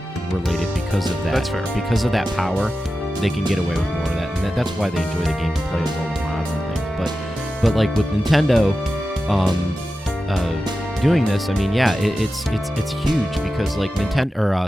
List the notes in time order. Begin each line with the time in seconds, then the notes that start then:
Already playing: D3 D4 F4 G4 A4 G5
0.16 F4, mid tom
0.31 floor tom
0.45 G1 G2 G3 D4 G4 A#4 A#5, kick, crash
0.76 F3 D4, kick, closed hi-hat
0.90 G1 D4 G4 A#4, closed hi-hat
1.06 G3, snare, closed hi-hat
1.36 G1 C4, kick, closed hi-hat
1.50 D4 G4 C5
1.65 A#3 C4, closed hi-hat
1.96 G1 G3 A#3, kick, closed hi-hat
2.26 snare, closed hi-hat
2.56 C2 G3 D4, open hi-hat
2.85 D2 D3 D4 F4 A4 D5 D6, kick, closed hi-hat
3.00 D4 F4 G4
3.15 F4, snare, closed hi-hat
3.30 D2, closed hi-hat
3.46 snare, closed hi-hat
3.76 D2 A3 D4 D#4 A4, kick, closed hi-hat
3.82 F4
4.06 D4, kick, closed hi-hat
4.36 F2 C4 C5 C6, kick, closed hi-hat
4.66 snare, closed hi-hat
4.80 closed hi-hat
4.96 D#2 D#3 D#4 G4 A#4 A#5, open hi-hat
5.25 A#3, kick, closed hi-hat
5.56 C4 D4, kick, snare, closed hi-hat
5.71 D#2 D#4 G4 A#4
5.86 A#3, snare, closed hi-hat
6.16 D#2 C4, kick, closed hi-hat
6.32 A3 D#4 G4
6.45 G3 C4, closed hi-hat
6.76 D#2 A3 A#3, kick, closed hi-hat
7.05 C5 C6, snare, closed hi-hat
7.36 C2 A3 D4, open hi-hat
7.66 D2 D3 D4 F4 A4 D5 D6, kick, closed hi-hat
7.82 D4 F4 C5
7.96 D4, kick, closed hi-hat
8.11 D2
8.26 snare, closed hi-hat
8.56 D2 G3 C4 D4 F4 C5, kick, closed hi-hat
8.86 C4, kick, closed hi-hat
9.16 D2 D4, kick, closed hi-hat
9.46 snare, closed hi-hat
9.76 F4, open hi-hat
10.06 G1 G2 A#3 D4 G4 A#4 A#5, kick, closed hi-hat
10.36 A3 D4, kick, snare, closed hi-hat
10.51 G1 D4 G4 A#4
10.66 A#3, snare, closed hi-hat
10.96 G1 C4, kick, closed hi-hat
11.11 A3 D4 G4
11.26 C4 D4, closed hi-hat
11.56 G1 A3 A#3, kick, closed hi-hat
11.86 C5 C6, snare, closed hi-hat
12.00 closed hi-hat
12.16 C2 D4, open hi-hat
12.45 D2 D3 A3 D4 F4 A4 D5 D6, kick, closed hi-hat
12.60 D4 F4 C5
12.76 G3 F4, closed hi-hat
12.92 D2
13.06 A3, snare, closed hi-hat
13.35 D2 D4 F4 A4 C5 C6, kick, closed hi-hat
13.66 D4, kick, closed hi-hat
13.96 F2 A3 C4, kick, closed hi-hat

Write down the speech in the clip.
related because of that. That's fair. Because of that power, they can get away with more of that, and that, that's why they enjoy the game and play is all the mods and things. But, but like with Nintendo, um, uh, doing this, I mean, yeah, it, it's it's it's huge because like Nintendo or uh,